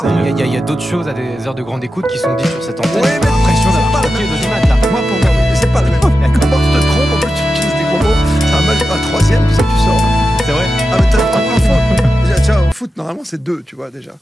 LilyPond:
<<
  \new Staff \with { instrumentName = "Violin" } { \time 4/4 \key a \major \tempo 4 = 76 r1 | a''4 fis''8 e''8 e''4. r8 | d''4 e''4 fis''8 fis''4 r8 | a''4 fis''8 e''8 e''4. r8 | }
  \new Staff \with { instrumentName = "Grand piano" } { \time 4/4 \key a \major << { r2 r8 b'16 <e' cis''>16 b'8 <e' cis''>16 <gis' e''>16~ | <gis' e''>16 r2. r8. | r1 | r1 | } \\ { <a cis' e' gis'>2. r4 | <a b e' a'>2 <a b e' a'>2 | <a d' e' fis'>2 <a d' e' a'>2 | <a b e' a'>2 <a b e' a'>2 | } >> }
  \new Staff \with { instrumentName = "Grand piano" } { \clef bass \time 4/4 \key a \major <a,, a,>1 | a,4. r2 r8 | d4. r2 r8 | a,4. r2 r8 | }
  \new Staff \with { instrumentName = "String section" } { \clef bass \time 4/4 \key a \major << { r1 | e'1~ | e'1~ | e'1 | } \\ { r1 | <b, a>1 | <d fis>1 | <b, a>1 | } >> }
  \new Staff \with { instrumentName = "Fingered electric bass" } { \clef bass \time 4/4 \key a \major r1 | a,,2~ a,,16 r16 b,,8 b,,8 cis,8 | d,2 d,4. gis,,8 | a,,2~ a,,16 r16 b,,8 b,,8 cis,8 | }
  \new DrumStaff \with { instrumentName = "Drums" } \drummode { \time 4/4 r4 r4 r4 sn8 sn16 sn16 | <cymc hh bd>8 hh8 <hh ss>8 hh16 bd16 hh8 <hh bd>8 <hh ss>8 hh8 | hh8 hh8 <hh ss>8 hh8 <hh bd>8 hh8 <hh ss>8 hh8 | <hh bd>8 hh8 <hh ss>8 hh16 bd16 hh8 <hh bd>8 <hh ss>8 hh8 | }
>>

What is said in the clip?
Pardon, il y a- a, a d'autres choses à des heures de grande écoute qui sont dites sur cette antenne. Oui, mais l'impression c'est d'avoir pas la choqué même chose. l'audimat là. Moi, pour moi, oui, mais c'est pas la même chose. D'accord. D'abord, tu te trompes, en plus, tu utilises des gros mots. Ça va mal. À troisième, tu sais que tu sors. hein. C'est vrai? Ah, mais t'as trois, trois fautes. Déjà, tiens, au foot, normalement, c'est deux, tu vois, déjà.